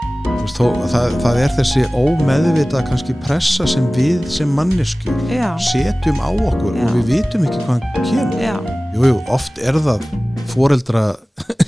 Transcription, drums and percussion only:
0.02 kick, ride
0.24 kick, ride
0.38 hi-hat pedal
0.61 ride
0.74 kick, ride
1.10 hi-hat pedal, ride
1.34 ride
1.47 kick, ride
1.84 hi-hat pedal, ride
2.07 ride
2.19 kick, ride
2.56 hi-hat pedal, ride
2.79 ride
2.91 kick, ride
3.27 hi-hat pedal, ride
3.51 ride
3.63 kick, ride
3.99 hi-hat pedal, ride
4.22 ride
4.35 kick, ride
4.71 hi-hat pedal, ride
4.94 ride
5.06 kick, ride
5.42 hi-hat pedal, ride
5.66 ride
5.78 kick, ride
6.15 hi-hat pedal, ride
6.38 kick, ride
6.88 hi-hat pedal, ride
7.23 kick, ride
7.60 snare, hi-hat pedal, ride
7.83 kick
7.95 kick, ride
8.32 hi-hat pedal, ride
8.55 ride
8.67 kick, ride
9.03 hi-hat pedal, ride
9.27 ride
9.39 kick, ride
9.75 snare, hi-hat pedal
10.00 snare
10.13 high tom
10.36 snare
10.48 snare, hi-hat pedal

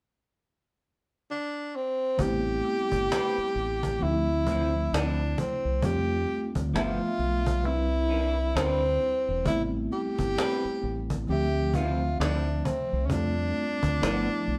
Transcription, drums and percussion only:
2.19 cajon bass
2.65 cajon slap
2.92 cajon bass
3.12 cajon slap
3.55 cajon slap
3.83 cajon bass
4.01 cajon slap
4.47 cajon bass
4.72 cajon slap
4.94 cajon slap
5.38 cajon bass
5.82 cajon bass
6.29 cajon slap
6.55 cajon bass
6.76 cajon slap
7.18 cajon slap
7.46 cajon bass
7.63 cajon slap
8.11 cajon slap
8.35 cajon slap
8.57 cajon slap
9.00 cajon slap
9.46 cajon bass
9.91 cajon slap
10.19 cajon bass
10.38 cajon slap
10.82 cajon slap
11.10 cajon bass
11.27 cajon slap
11.74 cajon bass
11.99 cajon slap
12.21 cajon slap
12.65 cajon bass
13.10 cajon bass
13.56 cajon slap
13.83 cajon bass
14.03 cajon slap
14.46 cajon slap

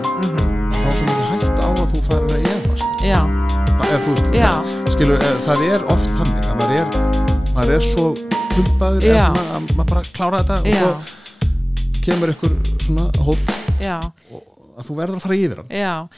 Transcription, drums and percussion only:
0.04 closed hi-hat
0.23 closed hi-hat
0.38 kick, closed hi-hat
0.74 closed hi-hat
0.91 closed hi-hat
1.07 snare, clap, closed hi-hat
1.40 kick, closed hi-hat
1.61 closed hi-hat
1.76 closed hi-hat
1.94 closed hi-hat
2.11 kick, closed hi-hat
2.29 snare, closed hi-hat
2.45 snare, clap, closed hi-hat
2.65 kick
2.79 closed hi-hat
2.98 closed hi-hat
3.14 kick, closed hi-hat
3.49 closed hi-hat
3.67 kick, closed hi-hat
3.83 snare, clap, closed hi-hat
4.02 snare
4.16 kick, closed hi-hat
4.36 kick, closed hi-hat
4.52 closed hi-hat
4.70 closed hi-hat
4.87 kick, closed hi-hat
5.05 closed hi-hat
5.21 snare, clap, closed hi-hat
5.55 closed hi-hat
5.74 closed hi-hat
5.90 kick, closed hi-hat
6.07 closed hi-hat
6.25 closed hi-hat
6.43 closed hi-hat
6.61 closed hi-hat
6.78 closed hi-hat
6.92 closed hi-hat
7.13 closed hi-hat
7.28 kick, closed hi-hat
7.46 closed hi-hat
7.62 closed hi-hat
7.80 closed hi-hat
7.97 closed hi-hat
8.16 closed hi-hat
8.31 snare, closed hi-hat
8.50 snare, closed hi-hat
8.66 kick, closed hi-hat
9.01 closed hi-hat
9.19 kick, closed hi-hat
9.35 snare, clap, closed hi-hat
9.54 snare
9.68 kick, closed hi-hat
9.88 kick, closed hi-hat
10.04 closed hi-hat
10.22 closed hi-hat
10.38 kick, closed hi-hat
10.56 closed hi-hat
10.73 snare, clap, closed hi-hat
11.07 closed hi-hat
11.26 closed hi-hat
11.41 kick, closed hi-hat
11.77 closed hi-hat
11.94 closed hi-hat
12.11 snare, clap, closed hi-hat
12.44 kick, closed hi-hat
12.65 closed hi-hat
12.80 closed hi-hat
12.98 closed hi-hat
13.14 kick, closed hi-hat
13.32 snare, closed hi-hat
13.49 snare, clap, closed hi-hat
13.68 kick
13.83 closed hi-hat
14.02 closed hi-hat

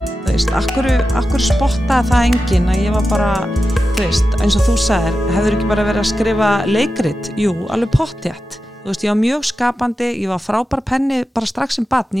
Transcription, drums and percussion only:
0.07 closed hi-hat
0.27 closed hi-hat
0.48 cross-stick, closed hi-hat
0.68 finger snap, closed hi-hat
0.89 kick, closed hi-hat
0.99 cross-stick
1.10 closed hi-hat
1.30 closed hi-hat
1.35 closed hi-hat
1.40 closed hi-hat
1.45 closed hi-hat
1.50 kick, closed hi-hat
1.71 closed hi-hat
1.92 closed hi-hat
2.12 kick, closed hi-hat
2.33 finger snap, closed hi-hat
2.53 kick, closed hi-hat
2.74 closed hi-hat
2.94 closed hi-hat
2.99 closed hi-hat
3.05 closed hi-hat
3.10 closed hi-hat
3.15 closed hi-hat
3.35 closed hi-hat
3.56 closed hi-hat
3.63 closed hi-hat
3.70 closed hi-hat
3.76 kick, cross-stick, open hi-hat
3.97 finger snap, closed hi-hat
4.18 kick, closed hi-hat
4.38 closed hi-hat
4.59 kick, crash

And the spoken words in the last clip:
Þú veist, akkur, akkur spottaði það engin að ég var bara þú veist, eins og þú sagðir, hefur ekki bara verið að skrifa leikrit, jú, alveg pottjætt þú veist, ég var mjög skapandi ég var frábær penni bara strax sem batn